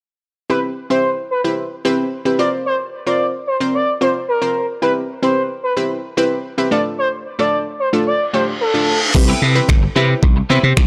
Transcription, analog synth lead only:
0.50 B4
0.90 C5
1.31 B4
2.39 D5
2.66 C5
3.07 D5
3.47 C5
3.74 D5
4.01 C5
4.28 A#4
4.82 B4
5.23 C5
5.63 B4
6.71 D5
6.99 C5
7.39 D5
7.80 C5
8.07 D5
8.34 C5
8.61 A4

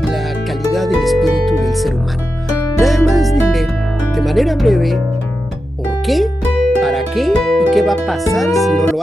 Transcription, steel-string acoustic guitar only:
Already playing: E4
0.03 A2
0.07 G4
0.35 A3
0.64 A4
0.94 E3 B4
1.27 A4
1.57 A3
1.88 E2
2.19 E4
2.49 D4
2.78 E3 E4
3.08 G4
3.40 E4
3.69 E2
3.99 D4
4.60 E2
4.90 F#2
5.21 G#2
5.52 A2
5.84 G4
6.42 E3 B4
6.75 G4
7.06 E4
7.36 A2 B4
7.66 G4
7.98 E4
8.26 E3 A4
8.37 A#4
8.56 G4 B4
8.87 E4

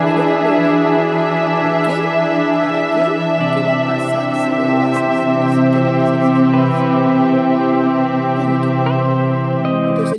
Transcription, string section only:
Already playing: E3 D4 G#4 E5
3.43 C3
3.91 G4
4.46 C4
9.66 G#3

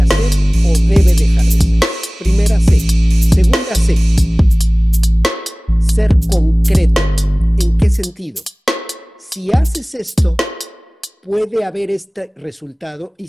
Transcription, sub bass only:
0.11 G1
0.53 A1
0.96 A1
2.25 A1
3.75 A1
4.39 A1
5.68 A1
6.96 G1
7.39 A1

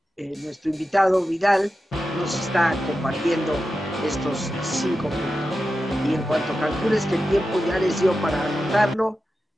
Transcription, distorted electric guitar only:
1.92 D2 A2 D3
2.33 C3 G3 C4
2.71 C3 G3 C4
2.92 D2 A2
3.11 D3 A3 D4
3.32 D2 A2 D3
3.72 G2 D3 G3
4.12 C3 G3 C4
4.32 D2 A2
4.52 D2 A2 D3
4.72 C3 G3 C4
4.93 D2 A2
5.11 D2 A2 D3
5.51 C3 G3 C4
5.90 C3 G3 C4
6.11 D2 A2
6.31 D3 A3 D4
6.52 D2 A2 D3
6.91 G2 D3 G3
7.32 A2 E3 A3
7.70 G#2 D#3 G#3
7.90 G2 D3 G3
8.28 D2 A2 D3
8.69 C3 G3 C4

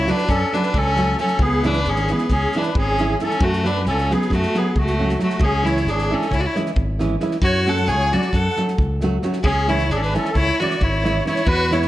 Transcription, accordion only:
0.07 B4
0.31 A4
0.53 B4
0.75 A4
1.21 A4
1.41 G#4
1.66 B4
1.88 G#4
2.12 G#4
2.32 G#4
2.57 B4
2.78 G#4
3.22 A4
3.41 F#4
3.64 B4
3.88 A4
4.12 G#4
4.33 F#4
4.56 G#4
4.78 F#4
5.22 F#4
5.42 G#4
5.66 C#5
5.88 G#4
6.10 A4
6.31 C#5
6.39 D5
6.45 C#5
7.43 C#5
7.67 F#5
7.88 C#5
8.12 D5
8.35 F#5
9.44 G#4
9.68 C#5
9.91 G#4
9.95 A4
10.04 B4
10.16 A4
10.35 C#5
10.61 D5
10.82 C#5
11.27 C#5
11.47 B4
11.72 C#5

